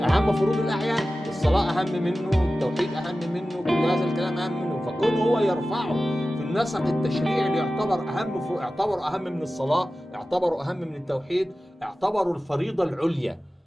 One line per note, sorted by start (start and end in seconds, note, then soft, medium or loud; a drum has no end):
0.00 0.10 F3 medium
0.00 0.08 A#3 medium
0.00 0.10 D4 medium
0.00 0.11 G4 medium
0.00 0.10 A#4 loud
0.06 0.92 D#3 loud
0.06 0.93 A#3 loud
0.06 0.94 D4 medium
0.06 1.44 G4 medium
0.06 kick loud
0.06 closed hi-hat medium
0.12 0.95 G4 loud
0.37 closed hi-hat medium
0.53 closed hi-hat medium
0.81 closed hi-hat medium
0.97 cross-stick loud
0.97 closed hi-hat medium
1.25 closed hi-hat soft
1.41 2.00 D#3 medium
1.41 2.01 A#3 medium
1.41 2.02 D4 medium
1.41 2.33 A4 medium
1.41 kick medium
1.41 closed hi-hat medium
1.47 2.03 F4 medium
1.69 closed hi-hat soft
1.87 closed hi-hat medium
2.15 closed hi-hat medium
2.31 3.17 D#3 medium
2.31 3.17 A#3 medium
2.31 3.18 D4 medium
2.31 3.63 A#4 medium
2.31 kick medium
2.31 closed hi-hat medium
2.37 3.19 G4 medium
2.61 closed hi-hat soft
2.76 cross-stick loud
2.76 closed hi-hat medium
3.04 closed hi-hat soft
3.21 closed hi-hat medium
3.50 closed hi-hat soft
3.65 4.51 D#3 medium
3.65 4.52 A#3 loud
3.65 4.53 C4 medium
3.65 4.98 F4 loud
3.71 4.54 G4 loud
4.99 5.58 D#3 medium
4.99 5.59 A#3 medium
4.99 5.60 C4 medium
5.03 5.61 F4 medium
5.03 5.93 A4 medium
5.88 6.47 D#3 medium
5.88 6.48 A#3 medium
5.88 6.49 C4 medium
5.93 6.61 G4 medium
5.93 6.50 G4 medium
6.78 7.11 D#3 medium
6.78 7.12 A#3 medium
6.78 7.13 C4 medium
6.83 7.14 G4 medium
7.15 10.95 D#3 medium
7.22 11.02 A#3 medium
7.26 11.10 C4 medium
7.26 9.90 G4 medium
7.37 11.17 G4 medium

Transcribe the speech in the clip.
أهم فروض الأعيان. الصلاة أهم منه التوحيد أهم منه كل هذا الكلام أهم منه. فكون هو يرفعه في النسق التشريعي اللي يعتبر أهم فرو... اعتبر أهم من الصلاة اعتبره أهم من التوحيد اعتبروا الفريضة العليا.